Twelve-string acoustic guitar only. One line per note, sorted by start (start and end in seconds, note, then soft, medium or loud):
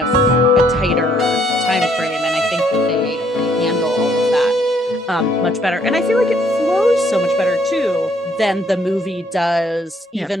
0.00 0.27 G#3 medium
0.00 0.27 B3 medium
0.00 0.27 D4 medium
0.00 0.28 B4 medium
0.27 0.58 E2 medium
0.27 0.58 E3 medium
0.27 0.56 G#3 medium
0.27 0.58 B3 loud
0.27 0.57 D4 medium
0.27 0.59 B4 loud
0.57 0.75 G#3 medium
0.57 0.74 B3 medium
0.57 0.75 D4 medium
0.57 0.72 B4 medium
0.73 0.88 G#3 soft
0.73 0.88 B3 medium
0.73 0.88 D4 medium
0.73 0.88 B4 medium
0.88 1.34 A2 medium
0.88 1.36 A3 medium
0.88 1.36 B3 loud
0.88 1.36 C#4 medium
0.88 1.37 E4 loud
1.35 1.47 A2 soft
1.35 1.48 A3 soft
1.48 1.77 A2 medium
1.48 1.80 A3 medium
1.48 1.81 B3 medium
1.48 1.80 C#4 medium
1.48 1.81 E4 medium
1.79 1.94 A2 medium
1.79 1.97 A3 medium
1.95 2.20 A2 soft
1.95 2.22 A3 soft
2.40 2.66 A2 medium
2.40 2.68 A3 medium
2.71 3.01 A2 medium
2.71 3.02 A3 medium
2.71 3.03 B3 medium
2.71 3.03 C#4 medium
2.71 3.03 E4 medium
3.02 3.17 A2 medium
3.02 3.20 A3 medium
3.18 3.32 A2 soft
3.18 3.33 A3 soft
3.33 3.81 A2 medium
3.33 3.81 A3 medium
3.33 3.82 B3 medium
3.33 3.81 C#4 medium
3.33 3.82 E4 medium
3.82 3.94 A2 soft
3.82 3.95 A3 medium
3.95 4.24 A2 medium
3.95 4.26 A3 medium
3.95 4.26 B3 medium
3.95 4.26 C#4 medium
3.95 4.27 E4 medium
4.25 4.41 A2 medium
4.25 4.44 A3 medium
4.42 4.66 A2 soft
4.42 4.68 A3 medium
4.87 5.12 A2 medium
4.87 5.13 A3 medium
5.18 5.48 A2 medium
5.18 5.48 A3 medium
5.18 5.49 B3 medium
5.18 5.49 C#4 medium
5.18 5.49 E4 medium
5.49 5.65 A2 medium
5.49 5.67 A3 medium
5.66 5.78 A2 soft
5.66 5.80 A3 soft
5.79 9.33 A2 medium
5.79 9.35 A3 medium
5.84 9.39 B3 medium
5.84 9.38 C#4 medium
5.84 9.41 E4 medium